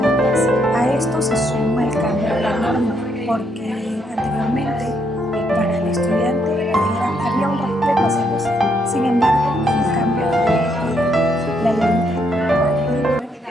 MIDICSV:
0, 0, Header, 1, 2, 480
1, 0, Start_track
1, 0, Tempo, 609756
1, 29, Time_signature, 2, 2, 24, 8
1, 509, Tempo, 659341
1, 1469, Tempo, 743494
1, 2909, Tempo, 642398
1, 4829, Tempo, 617284
1, 7229, Tempo, 655022
1, 8669, Tempo, 687285
1, 9149, Tempo, 743494
1, 9593, End_track
2, 0, Start_track
2, 0, Title_t, "Grand piano"
2, 0, Program_c, 0, 0
2, 0, Control_c, 0, 64, 127
2, 25, Note_on_c, 0, 74, 87
2, 39, Note_on_c, 0, 36, 52
2, 43, Control_c, 0, 64, 0
2, 147, Note_off_c, 0, 74, 0
2, 149, Note_on_c, 0, 72, 72
2, 155, Note_on_c, 0, 57, 49
2, 169, Control_c, 0, 64, 127
2, 261, Note_on_c, 0, 71, 73
2, 268, Note_off_c, 0, 72, 0
2, 276, Note_on_c, 0, 64, 50
2, 343, Note_off_c, 0, 57, 0
2, 381, Note_on_c, 0, 72, 72
2, 384, Note_off_c, 0, 71, 0
2, 388, Note_on_c, 0, 57, 47
2, 464, Note_off_c, 0, 64, 0
2, 501, Note_on_c, 0, 69, 77
2, 506, Note_off_c, 0, 72, 0
2, 631, Note_on_c, 0, 48, 47
2, 761, Note_on_c, 0, 64, 44
2, 777, Note_off_c, 0, 57, 0
2, 830, Note_off_c, 0, 48, 0
2, 887, Note_on_c, 0, 57, 48
2, 957, Note_off_c, 0, 64, 0
2, 977, Note_off_c, 0, 36, 0
2, 992, Note_on_c, 0, 76, 85
2, 996, Note_off_c, 0, 69, 0
2, 1005, Note_off_c, 0, 57, 0
2, 1006, Note_on_c, 0, 38, 54
2, 1011, Control_c, 0, 64, 0
2, 1130, Note_on_c, 0, 57, 43
2, 1139, Control_c, 0, 64, 127
2, 1247, Note_on_c, 0, 65, 39
2, 1309, Note_off_c, 0, 57, 0
2, 1355, Note_on_c, 0, 62, 43
2, 1427, Note_off_c, 0, 65, 0
2, 1458, Note_off_c, 0, 38, 0
2, 1460, Note_on_c, 0, 74, 57
2, 1465, Note_off_c, 0, 76, 0
2, 1471, Note_off_c, 0, 62, 0
2, 1472, Note_on_c, 0, 40, 52
2, 1479, Control_c, 0, 64, 0
2, 1584, Note_on_c, 0, 56, 34
2, 1594, Control_c, 0, 64, 127
2, 1689, Note_on_c, 0, 72, 60
2, 1690, Note_off_c, 0, 74, 0
2, 1700, Note_on_c, 0, 65, 35
2, 1769, Note_off_c, 0, 56, 0
2, 1811, Note_on_c, 0, 71, 47
2, 1812, Note_off_c, 0, 72, 0
2, 1819, Note_on_c, 0, 59, 30
2, 1892, Note_off_c, 0, 65, 0
2, 1913, Note_on_c, 0, 45, 40
2, 1922, Note_on_c, 0, 57, 27
2, 1926, Note_on_c, 0, 60, 29
2, 1927, Note_off_c, 0, 40, 0
2, 1929, Note_on_c, 0, 69, 41
2, 1932, Note_on_c, 0, 64, 27
2, 1938, Note_off_c, 0, 71, 0
2, 1942, Note_off_c, 0, 59, 0
2, 1954, Control_c, 0, 64, 0
2, 2098, Control_c, 0, 64, 127
2, 2676, Note_off_c, 0, 69, 0
2, 2870, Note_off_c, 0, 45, 0
2, 2874, Note_off_c, 0, 57, 0
2, 2876, Note_off_c, 0, 60, 0
2, 2879, Note_off_c, 0, 64, 0
2, 2898, Note_on_c, 0, 79, 65
2, 2907, Note_on_c, 0, 38, 47
2, 2923, Control_c, 0, 64, 0
2, 3050, Control_c, 0, 64, 127
2, 3153, Note_on_c, 0, 45, 34
2, 3253, Note_on_c, 0, 77, 56
2, 3266, Note_off_c, 0, 79, 0
2, 3402, Note_on_c, 0, 57, 36
2, 3541, Note_off_c, 0, 45, 0
2, 3639, Note_on_c, 0, 65, 43
2, 3753, Note_off_c, 0, 77, 0
2, 3757, Note_on_c, 0, 76, 65
2, 3791, Note_off_c, 0, 57, 0
2, 3855, Note_off_c, 0, 38, 0
2, 3879, Note_on_c, 0, 74, 69
2, 3882, Note_off_c, 0, 76, 0
2, 3885, Note_off_c, 0, 65, 0
2, 3894, Note_on_c, 0, 41, 51
2, 3898, Control_c, 0, 64, 0
2, 4037, Control_c, 0, 64, 127
2, 4124, Note_on_c, 0, 53, 40
2, 4232, Note_on_c, 0, 72, 60
2, 4238, Note_off_c, 0, 74, 0
2, 4341, Note_on_c, 0, 74, 66
2, 4354, Note_off_c, 0, 72, 0
2, 4354, Note_on_c, 0, 57, 43
2, 4500, Note_off_c, 0, 53, 0
2, 4580, Note_on_c, 0, 69, 44
2, 4733, Note_off_c, 0, 57, 0
2, 4805, Note_off_c, 0, 41, 0
2, 4811, Note_on_c, 0, 84, 84
2, 4819, Note_on_c, 0, 43, 59
2, 4820, Note_off_c, 0, 74, 0
2, 4822, Note_off_c, 0, 69, 0
2, 4841, Control_c, 0, 64, 0
2, 4945, Control_c, 0, 64, 127
2, 5071, Note_on_c, 0, 50, 40
2, 5164, Note_on_c, 0, 82, 68
2, 5180, Note_off_c, 0, 84, 0
2, 5298, Note_on_c, 0, 55, 46
2, 5452, Note_off_c, 0, 50, 0
2, 5540, Note_on_c, 0, 70, 49
2, 5649, Note_on_c, 0, 81, 81
2, 5656, Note_off_c, 0, 82, 0
2, 5688, Note_off_c, 0, 55, 0
2, 5756, Note_off_c, 0, 43, 0
2, 5765, Note_on_c, 0, 79, 84
2, 5780, Note_off_c, 0, 81, 0
2, 5783, Note_on_c, 0, 46, 62
2, 5786, Note_off_c, 0, 70, 0
2, 5803, Control_c, 0, 64, 0
2, 5909, Control_c, 0, 64, 127
2, 6026, Note_on_c, 0, 58, 47
2, 6140, Note_off_c, 0, 79, 0
2, 6141, Note_on_c, 0, 77, 80
2, 6260, Note_on_c, 0, 79, 85
2, 6267, Note_off_c, 0, 77, 0
2, 6274, Note_on_c, 0, 55, 49
2, 6414, Note_off_c, 0, 58, 0
2, 6506, Note_on_c, 0, 70, 51
2, 6655, Note_off_c, 0, 55, 0
2, 6716, Note_off_c, 0, 46, 0
2, 6737, Note_on_c, 0, 81, 95
2, 6742, Note_off_c, 0, 79, 0
2, 6745, Note_off_c, 0, 70, 0
2, 6752, Note_on_c, 0, 38, 64
2, 6760, Control_c, 0, 64, 0
2, 6882, Control_c, 0, 64, 127
2, 6987, Note_on_c, 0, 45, 50
2, 7086, Note_on_c, 0, 79, 91
2, 7101, Note_off_c, 0, 81, 0
2, 7224, Note_on_c, 0, 53, 50
2, 7372, Note_off_c, 0, 45, 0
2, 7462, Note_on_c, 0, 71, 56
2, 7576, Note_off_c, 0, 79, 0
2, 7577, Note_on_c, 0, 77, 90
2, 7607, Note_off_c, 0, 53, 0
2, 7679, Note_off_c, 0, 38, 0
2, 7681, Note_on_c, 0, 76, 90
2, 7692, Note_on_c, 0, 40, 62
2, 7701, Note_off_c, 0, 77, 0
2, 7703, Note_off_c, 0, 71, 0
2, 7717, Control_c, 0, 64, 0
2, 7857, Control_c, 0, 64, 127
2, 7939, Note_on_c, 0, 47, 45
2, 8046, Note_on_c, 0, 74, 78
2, 8053, Note_off_c, 0, 76, 0
2, 8168, Note_on_c, 0, 76, 92
2, 8175, Note_off_c, 0, 74, 0
2, 8184, Note_on_c, 0, 52, 59
2, 8326, Note_off_c, 0, 47, 0
2, 8416, Note_on_c, 0, 68, 57
2, 8572, Note_off_c, 0, 52, 0
2, 8635, Note_off_c, 0, 40, 0
2, 8663, Note_off_c, 0, 76, 0
2, 8666, Note_off_c, 0, 68, 0
2, 8666, Note_on_c, 0, 77, 91
2, 8676, Note_on_c, 0, 41, 65
2, 8685, Control_c, 0, 64, 0
2, 8820, Control_c, 0, 64, 127
2, 8909, Note_on_c, 0, 60, 46
2, 8913, Note_on_c, 0, 69, 49
2, 9020, Note_on_c, 0, 76, 74
2, 9027, Note_off_c, 0, 77, 0
2, 9127, Note_off_c, 0, 60, 0
2, 9129, Note_off_c, 0, 69, 0
2, 9139, Note_off_c, 0, 41, 0
2, 9140, Note_on_c, 0, 74, 81
2, 9146, Note_off_c, 0, 76, 0
2, 9155, Note_on_c, 0, 38, 59
2, 9161, Control_c, 0, 64, 0
2, 9298, Control_c, 0, 64, 127
2, 9387, Note_on_c, 0, 59, 49
2, 9391, Note_on_c, 0, 71, 48
2, 9499, Note_on_c, 0, 72, 76
2, 9501, Note_off_c, 0, 74, 0
2, 9593, Note_off_c, 0, 38, 0
2, 9593, Note_off_c, 0, 59, 0
2, 9593, Note_off_c, 0, 71, 0
2, 9593, Note_off_c, 0, 72, 0
2, 9593, End_track
0, 0, End_of_file